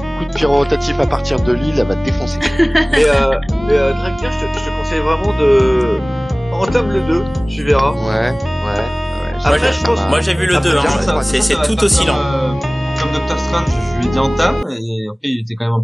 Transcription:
Already playing: fm electric piano C#3 G#3 A#3 F4 C5
0.00 analog synth bass F1, tenor saxophone D#4
0.28 tenor saxophone E4
0.33 cross-stick, closed hi-hat
0.38 tenor saxophone F4
1.03 analog synth bass F#1, kick, closed hi-hat
1.08 tenor saxophone C#4
1.35 analog synth bass G1, fm electric piano F3 A3, kick, closed hi-hat
1.40 fm electric piano B3 D4, tenor saxophone D4
1.44 fm electric piano E3
2.08 analog synth bass F1, kick, closed hi-hat
2.43 analog synth bass E1, cross-stick, closed hi-hat
2.81 fm electric piano F5
3.13 analog synth bass F1, fm electric piano G5, kick, closed hi-hat
3.47 analog synth bass F#1, fm electric piano F#3 G#3, kick, closed hi-hat
3.51 fm electric piano A#3 C#4, tenor saxophone F4
3.56 fm electric piano F4
4.19 analog synth bass F1, closed hi-hat
4.23 tenor saxophone D#4
4.54 cross-stick, closed hi-hat
5.24 analog synth bass B1, tenor saxophone D#4, kick, closed hi-hat
5.60 analog synth bass C2, fm electric piano D#3 F#3 A#3 C4, kick, closed hi-hat
5.64 fm electric piano D4
5.71 fm electric piano D#4
5.98 tenor saxophone C4
6.30 analog synth bass A#1, tenor saxophone A#3, kick, closed hi-hat
6.65 analog synth bass F1, fm electric piano D#3 F3 A3 C4 D#4, tenor saxophone C4, cross-stick, closed hi-hat
7.35 analog synth bass A1, kick, closed hi-hat
7.68 analog synth bass A#1, fm electric piano C#3 G#3, kick, closed hi-hat
7.72 fm electric piano A#3 C5, tenor saxophone C#4
7.76 fm electric piano F4
8.40 analog synth bass F1, closed hi-hat
8.45 tenor saxophone D#4
8.76 cross-stick, closed hi-hat
9.33 tenor saxophone F4
9.45 analog synth bass D2, tenor saxophone D#4, kick, closed hi-hat
9.80 analog synth bass D#2, fm electric piano C#3 D#3 F3 A#3 F4, closed hi-hat
9.87 fm electric piano F#3
10.37 tenor saxophone A#3
10.51 analog synth bass C#2, tenor saxophone C4, closed hi-hat
10.85 analog synth bass G#1, fm electric piano D#3 G#3 A#3 C4 F#4, tenor saxophone C4, closed hi-hat
10.89 cross-stick
11.56 analog synth bass C2, closed hi-hat
11.89 analog synth bass C#2, fm electric piano D#3 G#3, string section G#4 F5 G#5 C6, kick, closed hi-hat, crash
11.93 tenor saxophone C#4, fm electric piano C#4 C5
11.97 fm electric piano D#4
12.04 fm electric piano F4
12.61 analog synth bass C2, tenor saxophone D#4, closed hi-hat
12.96 clap, closed hi-hat
13.67 analog synth bass E1, tenor saxophone F4, kick, closed hi-hat
14.02 analog synth bass F1, fm electric piano F3 G#3 B3 D#4, tenor saxophone G#4, string section F5 B5 D#6, closed hi-hat
14.06 fm electric piano F#4
14.13 fm electric piano G5

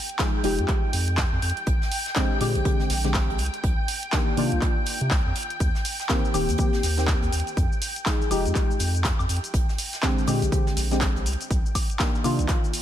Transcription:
Already playing: string machine G5
0.09 closed hi-hat
0.19 synth stab F3 G#3 D#4 G#4, kick, snare, clap, closed hi-hat
0.43 analog synth bass F1, synth stab F3 G#3 D#4 G4, closed hi-hat, open hi-hat
0.59 analog synth bass F2, closed hi-hat
0.68 kick, clap, closed hi-hat
0.93 analog synth bass F2, closed hi-hat, open hi-hat
1.08 closed hi-hat
1.17 kick, snare, clap, closed hi-hat
1.32 analog synth bass F2
1.42 analog synth bass F2, closed hi-hat, open hi-hat
1.50 closed hi-hat
1.57 closed hi-hat
1.67 analog synth bass A#1, kick, closed hi-hat
1.82 snare
1.91 closed hi-hat, open hi-hat
2.06 snare, closed hi-hat
2.15 synth stab D3 G#3 C4 G4, kick, snare, clap, closed hi-hat
2.40 analog synth bass A#2, synth stab D3 G#3 C4 G4, closed hi-hat, open hi-hat
2.55 analog synth bass A#1, closed hi-hat
2.65 synth stab D3 G#3 C4 G4, kick, closed hi-hat
2.80 snare
2.90 analog synth bass A#1, snare, closed hi-hat, open hi-hat
3.04 synth stab D3 G#3 C4 G4, snare, closed hi-hat
3.14 kick, snare, clap, closed hi-hat
3.29 analog synth bass A#1, closed hi-hat
3.38 analog synth bass C2, closed hi-hat, open hi-hat
3.46 closed hi-hat
3.54 closed hi-hat
3.64 analog synth bass C2, kick, closed hi-hat
3.88 closed hi-hat, open hi-hat
4.03 closed hi-hat
4.12 synth stab D#3 A#3 D4 G4, kick, snare, clap, closed hi-hat
4.37 analog synth bass C3, synth stab D#3 A#3 D4 F4, closed hi-hat, open hi-hat
4.52 analog synth bass C2, closed hi-hat
4.62 kick, clap, closed hi-hat
4.86 closed hi-hat, open hi-hat
5.01 analog synth bass C3, closed hi-hat
5.11 analog synth bass C2, kick, snare, clap, closed hi-hat
5.26 analog synth bass F2
5.35 closed hi-hat, open hi-hat
5.43 closed hi-hat
5.50 closed hi-hat
5.60 analog synth bass D#2, kick, closed hi-hat, shaker
5.75 snare, shaker
5.85 closed hi-hat, open hi-hat, shaker
6.00 snare, closed hi-hat, shaker
6.09 synth stab D#3 A#3 C4 G4, kick, snare, clap, closed hi-hat, shaker
6.25 shaker
6.34 analog synth bass D#1, synth stab D#3 A#3 C4 G4, closed hi-hat, open hi-hat, high woodblock, shaker
6.48 analog synth bass D#2, closed hi-hat, shaker
6.58 synth stab D#3 A#3 C4 G4, kick, closed hi-hat, shaker
6.73 snare, shaker
6.83 analog synth bass D#2, snare, closed hi-hat, open hi-hat, shaker
6.97 synth stab D#3 A#3 C4 G4, snare, closed hi-hat, shaker
7.08 kick, snare, clap, closed hi-hat, shaker
7.22 analog synth bass D#2, closed hi-hat, shaker
7.32 analog synth bass D#2, closed hi-hat, open hi-hat, shaker
7.40 closed hi-hat
7.47 closed hi-hat, shaker
7.57 analog synth bass F2, kick, closed hi-hat, shaker
7.72 shaker
7.82 closed hi-hat, open hi-hat, shaker
7.96 closed hi-hat, shaker
8.06 synth stab F3 G#3 D#4 G#4, kick, snare, clap, closed hi-hat, shaker
8.22 shaker
8.30 analog synth bass F1, synth stab F3 G#3 D#4 G4, closed hi-hat, open hi-hat, high woodblock, shaker
8.46 analog synth bass F2, closed hi-hat, shaker
8.55 kick, clap, closed hi-hat, shaker
8.71 shaker
8.79 analog synth bass F2, closed hi-hat, open hi-hat, shaker
8.95 closed hi-hat, shaker
9.04 kick, snare, clap, closed hi-hat, shaker
9.19 analog synth bass F2, high woodblock, shaker
9.29 analog synth bass F2, closed hi-hat, open hi-hat, shaker
9.37 closed hi-hat
9.44 closed hi-hat, shaker
9.54 analog synth bass A#1, kick, closed hi-hat, shaker
9.69 snare, shaker
9.78 closed hi-hat, open hi-hat, shaker
9.93 snare, closed hi-hat, shaker
10.03 synth stab D3 G#3 C4 G4, kick, snare, clap, closed hi-hat, shaker
10.18 shaker
10.27 analog synth bass A#2, synth stab D3 G#3 C4 G4, closed hi-hat, open hi-hat, high woodblock, shaker
10.42 analog synth bass A#1, closed hi-hat, shaker
10.52 synth stab D3 G#3 C4 G4, kick, closed hi-hat, shaker
10.67 snare, shaker
10.77 analog synth bass A#1, snare, closed hi-hat, open hi-hat, shaker
10.91 synth stab D3 G#3 C4 G4, snare, closed hi-hat, shaker
11.01 kick, snare, clap, closed hi-hat, shaker
11.16 analog synth bass A#1, closed hi-hat, shaker
11.26 analog synth bass C2, open hi-hat, shaker
11.33 closed hi-hat
11.41 closed hi-hat, shaker
11.51 analog synth bass C2, kick, closed hi-hat, shaker
11.66 shaker
11.75 kick, closed hi-hat, open hi-hat, high woodblock, shaker
11.90 closed hi-hat, shaker
11.99 synth stab D#3 A#3 D4 G4, kick, snare, clap, closed hi-hat, shaker
12.15 shaker
12.23 analog synth bass C3, synth stab D#3 A#3 D4 F4, closed hi-hat, open hi-hat, high woodblock, shaker
12.39 analog synth bass C2, closed hi-hat, shaker
12.48 kick, clap, closed hi-hat, shaker
12.64 shaker
12.73 closed hi-hat, open hi-hat, shaker

